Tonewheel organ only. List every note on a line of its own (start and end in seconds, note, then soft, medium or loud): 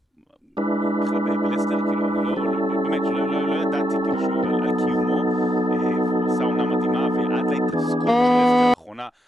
0.57 2.34 G#3 soft
0.57 2.34 D4 soft
0.57 2.34 E4 medium
0.57 2.34 B4 medium
2.36 4.12 G3 soft
2.36 4.13 C#4 soft
2.36 4.13 E4 soft
2.36 4.13 A4 soft
4.12 4.44 G3 medium
4.12 4.43 C4 soft
4.12 4.44 E4 medium
4.12 4.44 A#4 medium
4.43 7.70 F#3 medium
4.43 7.69 B3 medium
4.43 7.70 D#4 medium
4.43 7.70 A4 soft
7.73 8.74 E3 medium
7.73 8.74 B3 medium
7.73 8.74 D4 medium
7.73 8.74 G#4 medium